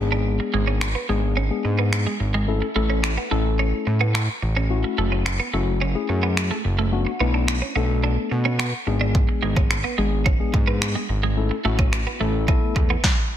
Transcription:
Already playing: tine electric piano G#3 B3
0.00 analog synth bass G#1, tine electric piano D4 G#4
0.12 clean electric guitar D4
0.40 muted clean electric guitar stroke
0.54 analog synth bass G#1, clean electric guitar G#3
0.68 clean electric guitar C#4
0.81 finger snap, muted clean electric guitar stroke
0.95 clean electric guitar B3
1.09 analog synth bass G#1, tine electric piano G#3 B3 D4 G#4, clean electric guitar G#3
1.37 clean electric guitar C#4
1.50 tine electric piano G#3 B3 D4 G#4
1.65 analog synth bass G#2, muted clean electric guitar stroke
1.79 clean electric guitar B3
1.93 finger snap
2.07 clean electric guitar G#3
2.20 analog synth bass G#1, muted clean electric guitar stroke
2.34 clean electric guitar G#3
2.48 tine electric piano A3 C#4 E4 A4
2.62 muted clean electric guitar stroke
2.75 analog synth bass A1, tine electric piano A3 C#4 E4 A4, clean electric guitar A3
2.90 clean electric guitar C#4
3.03 finger snap, muted clean electric guitar stroke
3.18 clean electric guitar B3
3.31 analog synth bass A1, tine electric piano A3 C#4 E4 A4, clean electric guitar A3
3.59 clean electric guitar C#4
3.87 analog synth bass A2, muted clean electric guitar stroke
4.01 clean electric guitar B3
4.15 clean electric guitar A3, finger snap
4.42 analog synth bass A1, muted clean electric guitar stroke
4.57 clean electric guitar C#4
4.70 tine electric piano A3 C#4 E4 F#4
4.84 muted clean electric guitar stroke
4.98 analog synth bass F#1, clean electric guitar A3
5.12 clean electric guitar C#4
5.26 finger snap, muted clean electric guitar stroke
5.40 clean electric guitar B3
5.53 analog synth bass F#1, tine electric piano A3 C#4 E4 F#4, clean electric guitar A3
5.82 clean electric guitar C#4
5.95 tine electric piano A3 C#4 E4 G#4
6.09 analog synth bass F#2, muted clean electric guitar stroke
6.23 clean electric guitar B3
6.37 finger snap
6.51 clean electric guitar A3
6.65 analog synth bass F#1, muted clean electric guitar stroke
6.79 clean electric guitar A3
6.92 tine electric piano A3 B3 D4 F#4
7.07 muted clean electric guitar stroke
7.20 analog synth bass B1, tine electric piano A3 B3 D4 E4, clean electric guitar B3
7.34 clean electric guitar D4
7.48 finger snap, muted clean electric guitar stroke
7.62 clean electric guitar C#4
7.76 analog synth bass B1, tine electric piano A3 B3 D4 A4, clean electric guitar B3
8.04 clean electric guitar D4
8.32 analog synth bass B2, muted clean electric guitar stroke
8.45 clean electric guitar C#4
8.59 clean electric guitar B3, finger snap
8.87 analog synth bass G#1, tine electric piano G#3 B3 D4 G#4, muted clean electric guitar stroke
9.01 clean electric guitar D4
9.15 kick
9.29 muted clean electric guitar stroke
9.43 analog synth bass G#1, clean electric guitar G#3
9.56 clean electric guitar C#4, kick
9.71 finger snap, muted clean electric guitar stroke
9.84 clean electric guitar B3
9.98 analog synth bass G#1, tine electric piano G#3 B3 D4 G#4, clean electric guitar G#3
10.26 clean electric guitar C#4, kick
10.39 tine electric piano G#3 B3 D4 G#4
10.54 analog synth bass G#2, muted clean electric guitar stroke, kick
10.68 clean electric guitar B3
10.82 finger snap
10.95 clean electric guitar G#3
11.09 analog synth bass G#1, muted clean electric guitar stroke
11.23 clean electric guitar G#3
11.37 tine electric piano A3 C#4 E4 A4
11.51 muted clean electric guitar stroke
11.65 analog synth bass A1, tine electric piano A3 C#4 E4 F#4, clean electric guitar A3
11.79 clean electric guitar C#4, kick
11.93 finger snap, muted clean electric guitar stroke
12.07 clean electric guitar B3
12.20 analog synth bass A1, tine electric piano A3 C#4 E4 A4, clean electric guitar A3
12.48 tine electric piano A3 B3 E4 A4, clean electric guitar C#4, kick
12.76 analog synth bass E2, muted clean electric guitar stroke, kick
12.90 clean electric guitar B3
13.04 kick, snare

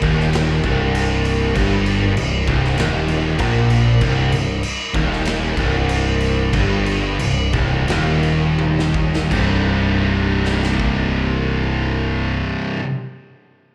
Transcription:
0.02 picked electric bass D#1, distorted electric guitar D#2, kick, crash
0.20 snare
0.33 snare, crash
0.64 picked electric bass C1, distorted electric guitar C2, kick, crash
0.95 crash
1.25 crash
1.56 picked electric bass G1, distorted electric guitar G2, kick, crash
1.86 crash
2.16 picked electric bass C1, distorted electric guitar C2, crash
2.47 picked electric bass C1, distorted electric guitar C2, kick, crash
2.64 snare
2.78 picked electric bass D#1, distorted electric guitar D#2, snare, crash
3.08 crash
3.39 picked electric bass A#1, distorted electric guitar A#2, kick, crash
3.70 crash
4.01 picked electric bass C1, distorted electric guitar C2, kick, crash
4.32 picked electric bass C1, distorted electric guitar C2, crash
4.63 crash
4.94 picked electric bass D#1, distorted electric guitar D#2, kick, crash
5.13 snare
5.25 snare, crash
5.57 picked electric bass C1, distorted electric guitar C2, kick, crash
5.89 crash
6.21 crash
6.53 picked electric bass G1, distorted electric guitar G2, kick, crash
6.86 crash
7.19 picked electric bass C1, distorted electric guitar C2, crash
7.53 picked electric bass C1, distorted electric guitar C2, kick, crash
7.88 picked electric bass D#1, distorted electric guitar D#2, snare, crash
8.23 crash
8.59 high tom
8.79 snare
8.94 kick
9.15 snare
9.29 picked electric bass C1, distorted electric guitar C2 G2 C3 G3 D#4, kick, crash
10.45 snare
10.63 snare
10.80 kick

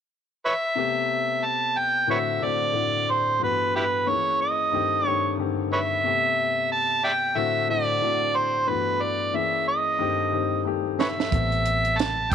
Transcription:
0.45 harmonica B4 C#5 E5
0.75 grand piano C3 A3 B3 G4
1.45 harmonica A5
1.78 harmonica G5
2.07 grand piano A2 D3 A3 C4 F#4, harmonica B4 C#5 E5
2.40 grand piano A2 D3 A3 C4 F#4, harmonica D5
2.73 grand piano A2 D3 A3 C4 F#4
3.10 harmonica C5
3.40 grand piano G2 E3 A3 B3 F#4, harmonica B4
3.76 harmonica E4 G4 B4
4.06 grand piano D#3 A#3 C#4 G#4, harmonica C#5
4.12 grand piano E3
4.41 harmonica D#5
4.72 grand piano G2 D#3 A3 C4 G4
5.04 grand piano G2 D#3 A3 C4 G4, harmonica C#5
5.37 grand piano G2 D3 A3 C4 G4
5.44 grand piano D#3
5.73 harmonica B4 C#5 E5
6.03 grand piano C3 A3 B3 G4
6.71 harmonica A5
7.04 harmonica D5 E5 G5
7.35 grand piano A2 D3 A3 C4 F#4, harmonica E5
7.69 grand piano A2 D3 A3 C4 F#4, harmonica D5
8.01 grand piano A2 D3 A3 C4 F#4
8.36 harmonica C5
8.67 grand piano G2 E3 A3 B3 F#4, harmonica B4
9.02 harmonica D5
9.33 grand piano E3 A#3 C#4 G#4, harmonica E5
9.68 harmonica D#5
9.99 grand piano G2 D#3 A3 C4 G4
10.31 grand piano G2 D#3 A3 C4 G4
10.65 grand piano G2 D#3 A3 C4 G4
11.00 harmonica B4 C#5 E5, snare
11.20 snare
11.31 fingered electric bass A1, grand piano G3 B3 C4 A4, kick, closed hi-hat
11.52 closed hi-hat
11.66 closed hi-hat
11.85 closed hi-hat
11.98 harmonica A5, snare, closed hi-hat

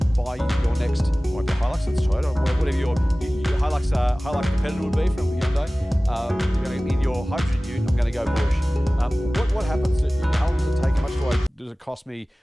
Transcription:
Already playing: ambient pad F#4 B4
0.01 ambient pad C#4, kick, closed hi-hat
0.15 closed hi-hat
0.26 open hi-hat
0.39 fm bass C#2, tine electric piano E3 C#4 D#4 B4, synth pluck C#5, closed hi-hat
0.51 kick, clap, closed hi-hat
0.64 closed hi-hat
0.69 ambient pad D#5
0.75 open hi-hat
0.89 synth pluck G#4, closed hi-hat
0.99 tine electric piano E3 C#4 D#4 B4, synth pluck G#4, kick, closed hi-hat
1.14 closed hi-hat
1.24 fm bass B1, synth pluck F#4, open hi-hat
1.38 fm bass B1
1.49 kick, clap, closed hi-hat
1.63 closed hi-hat
1.74 fm bass G#1, open hi-hat
1.87 fm bass C#2, synth pluck F#4
1.98 kick, closed hi-hat
2.12 closed hi-hat
2.23 open hi-hat
2.36 fm bass C#2, tine electric piano E3 C#4 D#4 B4, closed hi-hat
2.47 kick, clap, closed hi-hat
2.61 synth pluck F#4, closed hi-hat
2.72 open hi-hat
2.86 closed hi-hat
2.96 fm bass B1, tine electric piano E3 C#4 D#4 B4, kick, closed hi-hat
3.10 closed hi-hat
3.21 fm bass C#2, synth pluck F#4, open hi-hat
3.35 fm bass C#2
3.46 synth pluck F#4, kick, clap, closed hi-hat
3.60 closed hi-hat
3.70 open hi-hat
3.84 fm bass G#1, closed hi-hat
3.95 kick, closed hi-hat
4.09 closed hi-hat
4.20 open hi-hat
4.32 fm bass F#2, tine electric piano F#3 A3 E4 G#4, synth pluck C#5, closed hi-hat
4.44 ambient pad F#4, kick, clap, closed hi-hat
4.58 closed hi-hat
4.63 ambient pad B4 E5
4.69 open hi-hat
4.82 synth pluck G#4, closed hi-hat
4.93 tine electric piano F#3 A3 E4 G#4, synth pluck G#4, kick, closed hi-hat
5.07 closed hi-hat
5.18 fm bass E2, synth pluck F#4, open hi-hat
5.32 fm bass E2
5.42 synth pluck F#4, kick, clap, closed hi-hat
5.56 closed hi-hat
5.67 fm bass C#2, open hi-hat
5.81 fm bass F#2
5.92 kick, closed hi-hat
6.05 closed hi-hat
6.16 open hi-hat
6.29 fm bass F#2, tine electric piano F#3 A3 E4 G#4, synth pluck F#4, closed hi-hat
6.41 kick, clap, closed hi-hat
6.54 closed hi-hat
6.65 open hi-hat
6.79 synth pluck F#4, closed hi-hat
6.89 fm bass E2, tine electric piano F#3 A3 E4 G#4, kick, closed hi-hat
7.04 closed hi-hat
7.14 fm bass F#2, open hi-hat
7.28 fm bass F#2
7.39 kick, clap, closed hi-hat
7.53 closed hi-hat
7.64 open hi-hat
7.77 fm bass A2
7.88 kick, closed hi-hat
8.02 closed hi-hat
8.13 open hi-hat
8.26 fm bass C#2, tine electric piano E3 C#4 D#4 B4, synth pluck C#5, closed hi-hat
8.37 kick, clap, closed hi-hat
8.51 closed hi-hat
8.62 open hi-hat
8.76 synth pluck G#4, closed hi-hat
8.86 tine electric piano E3 C#4 D#4 B4, synth pluck G#4, kick, closed hi-hat
9.00 closed hi-hat
9.05 ambient pad D#5
9.11 fm bass B1, synth pluck F#4, open hi-hat
9.25 fm bass B1
9.36 kick, clap, closed hi-hat
9.50 closed hi-hat
9.60 fm bass G#1, open hi-hat
9.74 fm bass C#2, synth pluck F#4
9.85 kick, closed hi-hat
9.99 closed hi-hat
10.10 open hi-hat
10.22 fm bass C#2, tine electric piano E3 C#4 D#4 B4, closed hi-hat
10.34 kick, clap, closed hi-hat
10.48 synth pluck F#4, closed hi-hat
10.59 open hi-hat
10.73 closed hi-hat
10.83 fm bass B1, tine electric piano E3 C#4 D#4 B4, kick, closed hi-hat, reverse cymbal
10.97 clap, closed hi-hat
11.08 fm bass C#2, synth pluck F#4, open hi-hat
11.22 closed hi-hat
11.32 synth pluck F#4, kick, clap, closed hi-hat

